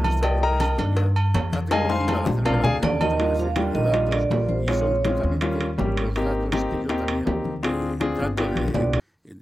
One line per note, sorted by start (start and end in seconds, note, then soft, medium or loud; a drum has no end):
0.00 0.73 C2 loud
0.00 0.20 F3 medium
0.00 0.20 B3 soft
0.00 0.20 D#4 medium
0.04 high conga medium
0.04 low agogo loud
0.23 0.42 G4 medium
0.23 0.42 D5 medium
0.23 0.42 D#5 medium
0.23 0.41 G5 medium
0.23 cowbell loud
0.23 high conga soft
0.23 low agogo medium
0.42 0.77 A#4 medium
0.42 0.77 D#5 medium
0.42 0.77 G5 medium
0.42 0.77 A#5 loud
0.42 high conga soft
0.60 cowbell medium
0.60 high conga loud
0.60 low timbale medium
0.60 low agogo loud
0.78 1.30 G2 loud
0.78 1.03 D#3 medium
0.78 1.03 A#3 soft
0.78 1.03 D4 medium
0.78 high conga medium
0.78 low agogo medium
0.97 cowbell loud
0.97 high conga soft
1.16 high conga soft
1.16 low agogo loud
1.34 2.21 F2 medium
1.34 cowbell medium
1.34 high conga medium
1.34 low timbale medium
1.34 low agogo medium
1.53 cowbell medium
1.53 high conga medium
1.71 2.41 G3 medium
1.71 2.42 G#3 medium
1.71 2.42 D#4 medium
1.71 1.90 G#4 medium
1.71 1.90 D#5 medium
1.71 1.88 F5 medium
1.71 1.88 G#5 loud
1.71 cowbell loud
1.71 high bongo loud
1.71 high conga soft
1.71 low agogo loud
1.89 2.24 C5 medium
1.89 2.24 F5 medium
1.89 2.24 G#5 medium
1.89 2.24 C6 loud
1.89 high bongo medium
1.89 high conga soft
2.08 cowbell medium
2.08 high bongo medium
2.08 high conga loud
2.08 low timbale medium
2.08 low agogo medium
2.26 2.61 A#1 loud
2.26 low bongo loud
2.26 high conga medium
2.45 2.70 G#3 medium
2.45 2.70 C4 soft
2.45 2.70 D4 medium
2.45 2.64 F4 medium
2.45 2.63 A#4 medium
2.45 2.62 D5 medium
2.45 2.63 F5 medium
2.45 cowbell loud
2.45 high conga soft
2.45 low conga medium
2.45 low agogo loud
2.64 2.81 D2 medium
2.64 2.75 G#4 medium
2.64 2.75 D5 medium
2.64 2.75 F5 medium
2.64 2.75 G#5 loud
2.64 low bongo medium
2.64 high conga soft
2.64 low conga medium
2.82 3.69 D#2 medium
2.82 3.01 D3 medium
2.82 3.01 D5 loud
2.82 cowbell medium
2.82 low bongo medium
2.82 high conga medium
2.82 low timbale medium
2.82 low agogo medium
3.01 3.36 D#3 loud
3.01 3.36 D#5 loud
3.01 low bongo medium
3.01 high conga medium
3.01 low agogo loud
3.19 3.45 G3 medium
3.19 3.46 A#3 medium
3.19 3.46 D4 medium
3.19 3.46 F4 medium
3.19 high bongo medium
3.19 high conga soft
3.19 high timbale medium
3.39 3.47 F3 medium
3.39 3.48 F5 medium
3.39 high bongo soft
3.39 high conga soft
3.56 3.82 G3 medium
3.56 3.74 G3 medium
3.56 3.83 A#3 medium
3.56 3.83 D4 medium
3.56 3.83 F4 medium
3.56 3.74 G5 medium
3.56 high bongo medium
3.56 high conga medium
3.56 high timbale medium
3.56 low timbale medium
3.74 4.27 A#1 medium
3.74 4.09 D#3 medium
3.74 4.13 D#5 loud
3.74 high bongo soft
3.74 high conga soft
3.93 4.19 G3 medium
3.93 4.20 A#3 medium
3.93 4.20 D4 medium
3.93 4.20 F4 medium
3.93 high bongo medium
3.93 high timbale medium
4.11 4.46 D3 medium
4.11 4.50 D5 medium
4.11 high conga soft
4.11 high timbale loud
4.30 5.17 A#1 medium
4.30 4.56 G3 medium
4.30 4.56 A#3 medium
4.30 4.57 D4 medium
4.30 4.57 F4 medium
4.30 high bongo soft
4.30 low bongo medium
4.30 high conga medium
4.30 low timbale medium
4.48 4.66 C3 medium
4.48 4.68 C5 medium
4.48 high bongo soft
4.48 high conga medium
4.67 5.19 C#3 medium
4.67 4.94 G#3 medium
4.67 4.94 C4 medium
4.67 4.94 C#4 medium
4.67 4.95 F4 medium
4.67 5.20 C#5 medium
4.67 high bongo medium
4.67 high conga soft
4.67 high timbale medium
4.86 high bongo soft
4.86 high conga soft
5.04 5.30 G#3 medium
5.04 5.31 C4 medium
5.04 5.31 C#4 medium
5.04 5.31 F4 medium
5.04 high bongo medium
5.04 high conga medium
5.04 high timbale medium
5.04 low timbale medium
5.23 5.75 D#2 medium
5.23 high bongo soft
5.23 high conga soft
5.41 5.67 G3 medium
5.41 5.68 A#3 medium
5.41 5.68 C#4 medium
5.41 5.68 F4 medium
5.41 high bongo medium
5.41 high timbale medium
5.60 high conga soft
5.60 high timbale medium
5.78 6.66 G#1 medium
5.78 6.04 G3 medium
5.78 6.04 A#3 medium
5.78 6.05 C#4 medium
5.78 6.05 G4 medium
5.78 high bongo soft
5.78 low bongo medium
5.78 high conga medium
5.78 low timbale medium
5.97 high bongo soft
5.97 high conga soft
5.97 high timbale medium
6.16 6.42 A#3 medium
6.16 6.42 C4 medium
6.16 6.42 D#4 medium
6.16 6.42 G4 loud
6.16 high bongo medium
6.16 high conga soft
6.16 high timbale medium
6.35 high bongo soft
6.35 high conga soft
6.52 6.78 A#3 medium
6.52 6.79 C4 medium
6.52 6.79 D#4 medium
6.52 6.79 G4 loud
6.52 high bongo medium
6.52 high conga medium
6.52 high timbale medium
6.52 low timbale medium
6.71 7.23 D#2 medium
6.71 high bongo soft
6.71 high conga soft
6.89 7.15 A#3 medium
6.89 7.15 C4 medium
6.89 7.16 D#4 medium
6.89 7.16 G4 loud
6.89 high bongo medium
6.89 high conga soft
6.89 high timbale medium
7.08 high conga soft
7.08 high timbale medium
7.25 8.14 D2 medium
7.25 7.52 A#3 medium
7.25 7.52 C4 medium
7.25 7.52 D#4 medium
7.25 7.53 G4 medium
7.25 high bongo soft
7.25 low bongo medium
7.25 high conga medium
7.25 low timbale medium
7.45 high bongo soft
7.45 high conga medium
7.63 7.89 C4 medium
7.63 7.89 D4 medium
7.63 7.90 F4 medium
7.63 7.90 G#4 medium
7.63 high bongo medium
7.63 high conga soft
7.63 high timbale medium
7.82 high bongo soft
7.82 high conga soft
8.00 8.26 C4 medium
8.00 8.27 D4 medium
8.00 8.27 F4 medium
8.00 8.27 G#4 loud
8.00 high bongo medium
8.00 high conga medium
8.00 high timbale medium
8.00 low timbale medium
8.18 8.54 G1 medium
8.18 high bongo soft
8.18 high conga soft
8.37 8.63 B3 medium
8.37 8.64 D4 medium
8.37 8.64 F4 medium
8.37 8.64 G4 medium
8.37 high bongo medium
8.37 high conga soft
8.37 high timbale medium
8.56 8.74 B1 medium
8.56 high conga medium
8.56 high timbale medium
8.68 high conga medium
8.74 9.00 C2 medium
8.74 8.92 D3 medium
8.74 9.00 B3 medium
8.74 9.00 D4 medium
8.74 9.00 F4 medium
8.74 9.00 G4 medium
8.74 8.93 D5 medium
8.74 high bongo soft
8.74 low bongo medium
8.74 low timbale medium
8.80 low conga medium
8.93 9.00 D3 medium
8.93 9.00 D5 medium
8.93 high bongo soft
8.93 low conga medium
8.93 high timbale medium